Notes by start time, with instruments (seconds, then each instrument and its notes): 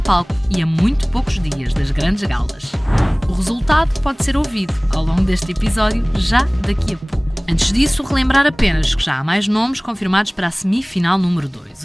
0.05 analog synth bass E1, closed hi-hat, low bongo
0.19 synth arpeggio sound D3, snare
0.30 kick, open hi-hat, low bongo
0.44 analog synth bass B1, closed hi-hat
0.54 synth arpeggio sound E3, closed hi-hat, low bongo
0.78 synth arpeggio sound D3, kick, snare, closed hi-hat, low bongo
0.92 analog synth bass E1, low conga
1.03 closed hi-hat, low bongo
1.17 synth arpeggio sound E3, snare
1.27 analog synth bass E1, kick, closed hi-hat, low bongo
1.41 synth arpeggio sound D3
1.52 closed hi-hat, low bongo, low conga
1.66 analog synth bass E1, closed hi-hat
1.76 synth arpeggio sound E3, kick, snare, closed hi-hat, low bongo
1.90 snare
2.00 analog synth bass E1, synth arpeggio sound D3, closed hi-hat, low bongo
2.14 snare
2.25 kick, closed hi-hat, low bongo
2.39 analog synth bass B1, synth arpeggio sound E3, closed hi-hat
2.49 closed hi-hat, low bongo
2.63 synth arpeggio sound D3, snare
2.74 kick, snare, closed hi-hat, low bongo
2.88 analog synth bass E1
2.98 synth arpeggio sound E3, snare, closed hi-hat, low bongo
3.22 analog synth bass E1, synth arpeggio sound D3, kick, closed hi-hat, low bongo
3.47 closed hi-hat, low bongo, low conga
3.61 analog synth bass E1, synth arpeggio sound E3, snare
3.71 kick, snare, closed hi-hat, low bongo
3.85 synth arpeggio sound D3, snare
3.96 analog synth bass E1, closed hi-hat, low bongo
4.10 snare
4.20 synth arpeggio sound E3, kick, open hi-hat, low bongo
4.34 analog synth bass B1, closed hi-hat
4.44 synth arpeggio sound D3, closed hi-hat, low bongo
4.69 kick, snare, closed hi-hat, low bongo
4.83 analog synth bass E1, synth arpeggio sound E3, low conga
4.93 closed hi-hat, low bongo
5.07 synth arpeggio sound D3, snare
5.17 analog synth bass E1, kick, closed hi-hat, low bongo
5.42 synth arpeggio sound E3, closed hi-hat, low bongo, low conga
5.56 analog synth bass E1, closed hi-hat
5.66 synth arpeggio sound D3, kick, snare, closed hi-hat, low bongo
5.80 snare
5.91 analog synth bass E1, closed hi-hat, low bongo
6.05 synth arpeggio sound E3, snare
6.15 kick, closed hi-hat, low bongo
6.29 analog synth bass B1, synth arpeggio sound D3, closed hi-hat
6.39 synth arpeggio sound B3, closed hi-hat, low bongo
6.54 synth arpeggio sound F#3, snare
6.64 synth arpeggio sound E3, kick, snare, closed hi-hat, low bongo
6.78 analog synth bass E2
6.88 synth arpeggio sound E3, snare, closed hi-hat, low bongo
7.02 synth arpeggio sound E3
7.13 analog synth bass E1, kick, closed hi-hat, low bongo
7.27 synth arpeggio sound E3
7.37 closed hi-hat, low bongo, low conga
7.51 analog synth bass E1, synth arpeggio sound E4, snare
7.61 kick, snare, closed hi-hat, low bongo
7.75 snare
7.86 analog synth bass E1, synth arpeggio sound E3, closed hi-hat, low bongo
8.00 snare
8.10 synth arpeggio sound E4, kick, open hi-hat, low bongo
8.24 analog synth bass B1, closed hi-hat
8.35 closed hi-hat, low bongo
8.49 synth arpeggio sound E3
8.59 kick, snare, closed hi-hat, low bongo
8.73 analog synth bass E1, synth arpeggio sound E4, low conga
8.83 closed hi-hat, low bongo
8.97 snare